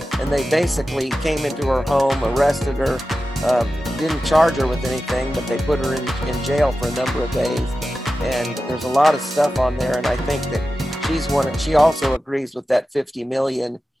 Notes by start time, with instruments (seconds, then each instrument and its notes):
0.01 muted slap bass stroke, cross-stick, open hi-hat, cabasa
0.12 slap bass B1, kick, clap, closed hi-hat, cabasa
0.26 grand piano F#3 A#3 B3 D#4 A#4, high conga, cabasa
0.38 slap bass B2, open hi-hat, cabasa
0.51 closed hi-hat, cabasa
0.62 slap bass B1, grand piano F#3 A#3 B3 D#4 G#4, kick, closed hi-hat, cabasa
0.76 high conga, cabasa
0.87 slap bass B2, open hi-hat, low conga, cabasa
1.00 muted slap bass stroke, closed hi-hat, cabasa
1.12 slap bass B1, grand piano F#3 A#3 B3 D#4 A#4, kick, clap, closed hi-hat, cabasa
1.37 slap bass B2, open hi-hat, cabasa
1.50 grand piano F#3 A#3 C#4 F4 C#5, closed hi-hat, cabasa
1.62 slap bass F#2, string machine F#3 F5 A#5 C#6, kick, closed hi-hat, cabasa
1.75 cabasa
1.87 slap bass F#1, grand piano F#3 A#3 C#4 F4 A#4, open hi-hat, cabasa
2.00 muted slap bass stroke, cross-stick, closed hi-hat, cabasa
2.11 slap bass F#2, kick, clap, closed hi-hat, cabasa
2.24 grand piano F#3 A#3 C#4 F4 A#4, high conga
2.36 slap bass F#1, open hi-hat, cabasa
2.50 closed hi-hat, cabasa
2.61 slap bass F#2, grand piano F#3 A#3 C#4 F4 G#4, kick, closed hi-hat, cabasa
2.75 cabasa
2.86 slap bass F#1, open hi-hat, low conga, cabasa
2.99 muted slap bass stroke, clap, closed hi-hat, cabasa
3.10 slap bass F#2, grand piano F#3 A#3 C#4 F4 A#4, kick, clap, closed hi-hat, cabasa
3.36 slap bass F#1, open hi-hat, high conga, cabasa
3.49 grand piano F#3 A#3 C#4 D#4 C#5, closed hi-hat, cabasa
3.60 slap bass D#2, string machine D#5, kick, closed hi-hat, cabasa
3.74 cabasa
3.85 slap bass A#1, grand piano F#3 A#3 C#4 D#4 A#4, open hi-hat, cabasa
3.98 muted slap bass stroke, cross-stick, open hi-hat, cabasa
4.10 slap bass D#2, kick, clap, closed hi-hat, cabasa
4.23 grand piano F#3 A#3 C#4 D#4 A#4, high conga, cabasa
4.35 slap bass A#1, open hi-hat, cabasa
4.48 closed hi-hat, cabasa
4.60 slap bass D#2, grand piano F#3 A#3 C#4 D#4 G#4, kick, closed hi-hat, cabasa
4.72 high conga, cabasa
4.84 slap bass A#1, open hi-hat, low conga, cabasa
4.98 muted slap bass stroke, closed hi-hat, cabasa
5.09 slap bass D#2, grand piano F#3 A#3 C#4 D#4 A#4, kick, clap, closed hi-hat, cabasa
5.34 slap bass A#1, open hi-hat, cabasa
5.47 grand piano F#3 A#3 C#4 F4 C#5, closed hi-hat, cabasa
5.59 slap bass F#2, string machine F5 A#5, kick, closed hi-hat, cabasa
5.72 cabasa
5.83 slap bass F#1, grand piano F#3 A#3 C#4 F4 A#4, open hi-hat, cabasa
5.97 muted slap bass stroke, cross-stick, closed hi-hat, cabasa
6.08 slap bass F#2, kick, clap, closed hi-hat, cabasa
6.21 grand piano F#3 A#3 C#4 F4 A#4, high conga
6.33 slap bass F#1, open hi-hat, cabasa
6.46 closed hi-hat, cabasa
6.58 slap bass F#2, grand piano F#3 A#3 C#4 F4 G#4, kick, closed hi-hat, cabasa
6.71 cabasa
6.83 slap bass F#1, open hi-hat, low conga, cabasa
6.95 muted slap bass stroke, clap, closed hi-hat, cabasa
7.07 slap bass F#2, grand piano F#3 A#3 C#4 F4 A#4, kick, clap, closed hi-hat, cabasa
7.32 slap bass F#1, open hi-hat, high conga, cabasa
7.45 grand piano F#3 B3 D#4 A#4 B4, closed hi-hat, cabasa
7.57 slap bass B1, string machine D#5, kick, closed hi-hat, cabasa
7.71 cabasa
7.81 slap bass B2, grand piano F#3 A#3 B3 D#4 A#4, open hi-hat, cabasa
7.94 muted slap bass stroke, cross-stick, open hi-hat, cabasa
8.07 slap bass B1, kick, clap, closed hi-hat, cabasa
8.20 grand piano F#3 A#3 B3 D#4 A#4, high conga, cabasa
8.31 slap bass B2, open hi-hat, cabasa
8.45 closed hi-hat, cabasa
8.56 grand piano F#3 A#3 B3 D#4 G#4, closed hi-hat, cabasa
8.70 high conga, cabasa
8.81 open hi-hat, low conga, cabasa
8.94 closed hi-hat, cabasa
9.06 grand piano F#3 A#3 B3 D#4 A#4, clap, closed hi-hat, cabasa
9.20 cabasa
9.31 open hi-hat, cabasa
9.44 grand piano F#3 A#3 C#4 F4 C#5, closed hi-hat, cabasa
9.56 slap bass F#2, string machine F#3 F5 A#5 C#6, kick, closed hi-hat, cabasa
9.80 slap bass F#1, grand piano F#3 A#3 C#4 F4 A#4, open hi-hat, cabasa
9.93 muted slap bass stroke, closed hi-hat, cabasa
10.05 slap bass F#2, kick, clap, closed hi-hat, cabasa
10.18 grand piano F#3 A#3 C#4 F4 A#4, cross-stick, high conga
10.30 slap bass F#1, open hi-hat, cabasa
10.43 closed hi-hat, cabasa
10.54 slap bass F#2, grand piano F#3 A#3 C#4 F4 G#4, kick, closed hi-hat, cabasa
10.79 slap bass F#1, open hi-hat, high conga, low conga, cabasa
10.92 muted slap bass stroke, clap, closed hi-hat, cabasa
11.04 slap bass F#2, grand piano F#3 A#3 C#4 F4 A#4, kick, clap, closed hi-hat, cabasa
11.29 slap bass F#1, open hi-hat, cabasa
11.42 grand piano F#3 A#3 C#4 D#4 C#5, closed hi-hat, high conga, cabasa
11.54 slap bass D#2, string machine F#3 D#5, kick, closed hi-hat, cabasa
11.78 slap bass A#1, grand piano F#3 A#3 C#4 D#4 A#4, open hi-hat, cabasa
11.92 open hi-hat, cabasa
12.03 slap bass D#2, kick, clap, closed hi-hat, cabasa